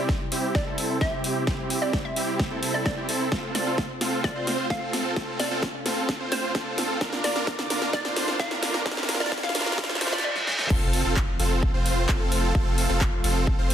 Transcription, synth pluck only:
0.55 0.99 D5 medium
1.01 1.15 E5 medium
1.82 1.96 D5 medium
2.05 2.51 E5 medium
2.74 2.82 D5 medium
2.86 2.93 D5 medium
3.55 3.69 D5 medium
4.24 4.68 D5 medium
4.70 4.85 F5 medium
5.39 5.54 D5 medium
6.32 6.78 C5 medium
7.24 7.38 D5 medium
7.93 8.37 D5 medium
8.39 8.54 F5 medium
9.20 9.35 D5 medium
9.43 9.89 F5 medium
10.13 10.20 D5 medium
10.24 10.32 D5 medium

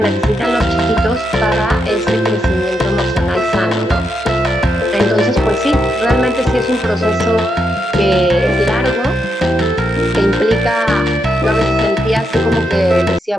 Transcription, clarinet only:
0.00 0.11 C5 loud
0.43 0.62 E5 medium
0.61 0.97 F5 loud
0.98 1.06 F5 loud
1.15 1.32 E5 medium
1.33 1.50 D5 medium
1.51 1.60 C5 medium
1.70 1.78 A4 medium
1.88 1.96 A4 medium
2.06 2.40 C5 medium
2.43 3.31 C5 loud
3.36 3.70 E5 medium
3.91 3.99 F5 medium
4.10 4.26 F5 medium
4.29 4.48 E5 medium
4.47 4.66 D5 medium
4.64 5.01 C5 medium
5.02 5.10 C5 medium
5.20 5.28 D5 medium
5.40 6.44 E5 medium
6.47 6.81 C5 medium
6.85 6.93 C5 medium
7.02 7.36 E5 medium
7.38 7.90 F5 medium
7.94 8.28 F5 medium
8.30 8.82 D5 medium
8.87 9.62 C5 medium
9.61 9.80 A4 medium
9.78 10.14 A#4 medium
10.14 10.34 A#4 medium
10.33 10.53 C5 medium
10.52 10.87 D5 medium
10.87 11.22 D5 medium
11.25 11.42 E5 medium
11.43 12.04 E5 medium
12.35 12.69 C5 medium
12.72 12.80 C5 medium
12.90 13.17 E5 medium

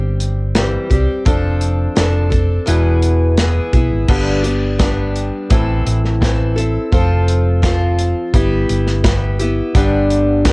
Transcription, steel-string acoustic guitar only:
0.00 0.55 G3 soft
0.00 0.57 C4 medium
0.00 0.56 G4 medium
0.55 0.91 E3 medium
0.55 0.92 G3 medium
0.55 0.90 C4 medium
0.55 0.88 G4 medium
0.90 1.25 G3 soft
0.90 1.25 C4 soft
0.90 1.26 G4 medium
1.25 1.94 F3 medium
1.25 1.96 C4 medium
1.25 1.96 D4 medium
1.25 1.97 A4 medium
1.95 2.32 F3 medium
1.95 2.32 C4 medium
1.95 2.31 D4 medium
1.95 2.29 A4 medium
2.30 2.67 C4 soft
2.30 2.67 D4 soft
2.30 2.67 A4 medium
2.66 3.38 E2 medium
2.66 3.38 B2 medium
2.66 3.36 E3 medium
2.66 3.37 B3 medium
2.66 3.38 E4 medium
2.66 3.39 G#4 medium
3.37 3.73 E3 medium
3.37 3.74 B3 medium
3.37 3.73 E4 medium
3.37 3.72 G#4 medium
3.73 4.09 E3 soft
3.73 4.08 B3 soft
3.73 4.10 E4 soft
3.73 4.09 G#4 medium
4.08 4.44 G2 medium
4.08 4.45 D3 medium
4.08 4.45 G3 medium
4.08 4.45 B3 medium
4.08 4.44 D4 medium
4.08 4.42 G4 medium
4.43 4.77 G3 soft
4.43 4.79 B3 soft
4.43 4.80 D4 soft
4.43 4.79 G4 medium
4.79 5.50 G3 medium
4.79 5.50 B3 medium
4.79 5.51 D4 medium
4.79 5.52 G4 medium
5.50 6.21 A2 medium
5.50 6.19 E3 medium
5.50 6.21 C4 medium
5.50 6.22 E4 medium
5.50 6.22 A4 medium
6.21 6.57 E3 medium
6.21 6.57 C4 medium
6.21 6.57 E4 medium
6.21 6.55 A4 medium
6.56 6.92 C4 soft
6.56 6.93 E4 soft
6.56 6.92 A4 medium
6.92 7.61 F3 medium
6.92 7.62 C4 medium
6.92 7.63 F4 medium
6.92 7.64 A4 medium
7.62 8.33 F3 medium
7.62 8.34 C4 medium
7.62 8.35 F4 medium
7.62 8.35 A4 medium
8.34 9.03 G3 medium
8.34 9.04 B3 medium
8.34 9.05 E4 medium
8.34 9.06 G4 loud
9.04 9.40 G3 medium
9.04 9.40 B3 medium
9.04 9.40 E4 medium
9.04 9.38 G4 medium
9.39 9.75 B3 soft
9.39 9.76 E4 medium
9.39 9.75 G4 medium
9.75 10.46 G2 medium
9.75 10.46 D3 medium
9.75 10.44 G3 loud
9.75 10.45 B3 medium
9.75 10.46 D4 medium
9.75 10.47 G4 loud
10.45 10.52 G3 medium
10.45 10.52 B3 medium
10.45 10.52 D4 medium
10.45 10.52 G4 medium

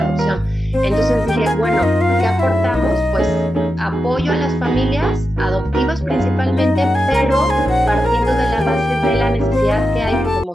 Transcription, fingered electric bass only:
0.00 0.32 D#2 loud
0.36 1.21 G#1 loud
1.27 1.78 D#2 medium
1.81 2.67 F#2 medium
2.74 3.24 B1 medium
3.27 4.13 E2 loud
4.18 4.70 E2 medium
4.74 5.59 G#1 loud
5.65 5.99 C#2 medium
6.01 6.18 D#2 medium
6.19 7.05 F#2 medium
7.12 7.62 C#2 medium
7.66 8.51 A#1 medium
8.58 9.09 D#2 medium
9.13 9.98 G#1 medium
10.03 10.44 F1 medium

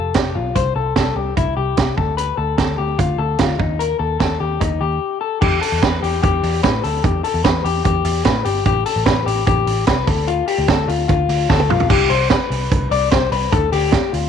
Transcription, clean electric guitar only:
0.00 0.15 A4 medium
0.15 0.35 G4 medium
0.35 0.56 F4 medium
0.55 0.75 C5 medium
0.76 0.95 A4 medium
0.96 1.16 A4 medium
1.16 1.36 G4 medium
1.37 1.56 E4 medium
1.57 1.95 G4 medium
1.97 2.17 A4 medium
2.17 2.37 B4 medium
2.37 2.56 A4 medium
2.58 2.78 A4 medium
2.78 2.99 G4 medium
2.98 3.19 F4 medium
3.18 3.39 A4 medium
3.39 3.58 F4 medium
3.59 3.80 D#4 medium
3.79 3.99 A#4 medium
3.99 4.18 A4 medium
4.20 4.40 A4 medium
4.40 4.61 G4 medium
4.60 4.81 D#4 medium
4.81 5.19 G4 medium
5.21 5.41 A4 medium
5.41 5.61 G4 medium
5.62 5.82 A4 medium
5.82 6.02 B4 medium
6.03 6.21 G4 medium
6.23 6.61 G4 medium
6.63 6.83 B4 medium
6.84 7.04 A4 medium
7.04 7.24 G4 loud
7.24 7.44 A4 medium
7.44 7.64 B4 medium
7.64 7.83 G4 medium
7.85 8.23 G4 medium
8.25 8.44 B4 medium
8.45 8.64 G4 medium
8.66 8.85 G4 loud
8.86 9.05 A4 medium
9.06 9.26 B4 medium
9.26 9.45 G4 medium
9.47 9.85 G4 medium
9.87 10.07 B4 medium
10.07 10.28 A4 medium
10.28 10.47 F4 loud
10.48 10.68 G4 medium
10.68 10.89 A4 medium
10.88 11.07 F4 medium
11.08 11.47 F4 medium
11.49 11.70 A4 medium
11.69 11.89 F4 medium
11.90 12.10 G4 loud
12.10 12.30 C5 medium
12.30 12.88 B4 medium
12.91 13.11 D5 medium
13.11 13.31 C5 medium
13.32 13.52 B4 medium
13.52 13.72 A4 loud
13.72 14.12 G4 medium
14.12 14.28 F4 medium

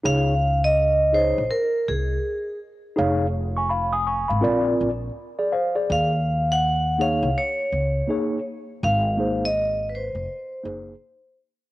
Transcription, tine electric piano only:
0.04 0.33 D#4 medium
0.04 0.33 G#4 medium
0.04 0.33 C#5 medium
0.04 0.34 F5 medium
1.12 1.42 D#4 medium
1.12 1.42 G#4 medium
1.12 1.43 C#5 soft
1.12 1.43 D#5 medium
2.96 3.25 D#4 medium
2.96 3.25 G#4 medium
2.96 3.26 C#5 medium
2.96 3.26 F5 medium
3.57 3.70 G#5 medium
3.57 3.70 C#6 medium
3.69 3.92 F5 soft
3.69 3.92 B5 medium
3.93 4.06 G#5 medium
3.93 4.06 D#6 medium
4.07 4.29 G#5 medium
4.07 4.29 C#6 medium
4.28 4.64 F5 soft
4.28 4.64 B5 medium
4.41 4.88 C4 medium
4.41 4.88 F4 medium
4.41 4.89 A#4 medium
4.41 4.89 D5 medium
5.39 5.52 G#4 medium
5.39 5.52 D5 medium
5.52 5.75 C5 medium
5.52 5.75 F5 medium
5.76 6.11 G#4 soft
5.76 6.11 D5 medium
6.99 7.28 A#3 medium
6.99 7.28 D#4 medium
6.99 7.28 G#4 medium
6.99 7.29 C#5 medium
8.08 8.37 A#3 medium
8.08 8.38 D#4 medium
8.08 8.38 G#4 medium
8.08 8.38 C#5 medium
9.17 9.47 A#3 medium
9.17 9.47 D#4 medium
9.17 9.48 G#4 medium
9.17 9.48 C5 medium
10.63 10.93 A#3 medium
10.63 10.93 D#4 medium
10.63 10.94 G#4 medium
10.63 10.94 C5 medium

